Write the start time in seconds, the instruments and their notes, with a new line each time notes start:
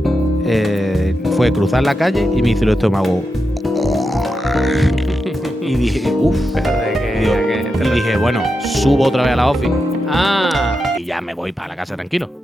0.05 fm bass C#2, fm electric piano F3 C#4 D#4 C5, cajon slap
0.24 cajon slap
0.35 cajon slap
0.54 cajon bass
0.65 cajon slap
0.85 cajon slap
0.95 fm bass D#2, cajon bass
1.14 cajon slap
1.24 fm electric piano F3 C#4 D#4 B4, cajon bass
1.32 fm electric piano C5
1.45 fm bass C#2, cajon slap
1.55 cajon bass, cajon slap
1.74 fm bass C2, cajon slap
1.85 cajon slap
2.04 cajon slap
2.14 fm bass G1, fm electric piano G3 D#4 F4 B4, cajon bass
2.34 fm bass G#1, cajon slap
2.45 fm bass G1, cajon bass
2.64 cajon slap
2.75 cajon slap
2.94 cajon bass
3.05 cajon slap
3.24 cajon slap
3.35 fm bass A#1, cajon bass
3.54 cajon slap
3.64 fm electric piano G3 D#4 F4 B4, cajon bass
3.84 fm bass G1, cajon slap
3.95 cajon bass, cajon slap
4.14 fm bass A#1, fm electric piano B4 F5, cajon slap
4.25 fm electric piano C#5 G5, cajon slap
4.44 fm bass B1, fm electric piano B4 F5, cajon slap
4.54 fm bass C2, fm electric piano G3 C4 D#4 A#4, cajon slap
4.74 fm bass C#2, cajon slap
4.85 fm bass C2, cajon slap
5.04 cajon slap
5.15 cajon slap
5.34 cajon bass
5.45 cajon slap
5.64 cajon slap
5.75 fm bass A#1, cajon bass
5.94 cajon slap
6.04 fm electric piano G3 C4 D#4 A#4, cajon bass
6.24 fm bass G1, cajon slap
6.35 fm bass F1, cajon bass, cajon slap
6.54 fm bass G1, fm electric piano C5 G5, cajon slap
6.65 fm bass G1, fm electric piano A#4 D#5, grand piano F5, cajon slap
6.84 fm electric piano G4 C5, cajon slap
6.95 fm bass G1, grand piano D#5, cajon bass
7.14 fm bass F#1, fm electric piano F4 A#4, cajon slap
7.25 fm bass F1, fm electric piano G#3 D#4 G4 A#4, grand piano A#4, cajon bass
7.44 muted clean electric guitar stroke, cajon slap
7.54 fm bass F2, clean electric guitar A#3, cajon slap
7.74 fm bass F2, clean electric guitar G#3, cajon bass
7.84 fm bass D#2, grand piano C5, muted clean electric guitar stroke, cajon slap
8.04 cajon slap
8.14 fm bass F2, clean electric guitar C4, cajon bass
8.34 clean electric guitar C4, cajon slap
8.40 grand piano F#5
8.45 grand piano G5, muted clean electric guitar stroke, cajon bass
8.64 fm bass C2, clean electric guitar A#3, cajon slap
8.75 fm bass C2, fm electric piano G#3 D#4 G4 G#4, clean electric guitar G#3, cajon bass, cajon slap
8.82 fm electric piano A#4
8.94 cajon slap
9.05 cajon slap
9.24 fm bass A#1, clean electric guitar A#3, cajon slap
9.35 fm bass D#2, muted clean electric guitar stroke
9.54 fm bass D2, clean electric guitar C4, cajon slap
9.64 fm bass C#2, fm electric piano F3 C#4 D#4 B4, clean electric guitar C#4, cajon slap
9.72 fm electric piano C5
9.84 cajon slap
9.95 muted clean electric guitar stroke, cajon slap
10.14 fm bass C#2, clean electric guitar A#3, cajon bass
10.25 cajon slap
10.44 clean electric guitar C4, cajon slap
10.55 fm bass C2, grand piano F5, muted clean electric guitar stroke, cajon bass
10.74 clean electric guitar D#4, cajon slap
10.80 grand piano G5
10.85 grand piano F5, cajon bass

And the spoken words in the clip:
eh, fue cruzar la calle y me hizo el estómago. y dije, uff. Pero de. Digo, a qué te y dije, bueno, subo otra vez a la office Ah, y ya me voy para la casa tranquilo.